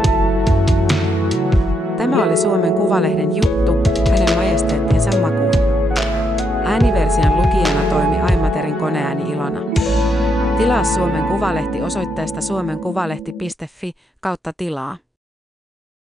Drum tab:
CC |--------------------------------|--------------------------------|----------------------------x---|--------------------------------|
HH |x---x-x-x---x-------------------|x---xxxxx---x---x---x---x---x---|--------------------------------|--------------------------------|
CP |--------------------------------|--------x---------------x-------|--------x-----------------------|--------------------------------|
SD |--------o-----------------------|--------------------------------|--------------------------------|--------------------------------|
BD |o---o-o-------o-----------------|o---o-o-------o-----o-----------|o---o-o-------o-------------o---|--------------------------------|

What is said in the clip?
Tämä oli Suomen Kuvalehden juttu, hänen majesteettinsa makuun. Ääniversion lukijana toimi Aimaterin koneääni Ilona. Tilaa Suomen Kuvalehti osoitteesta suomenkuvalehti.fi kautta tilaa.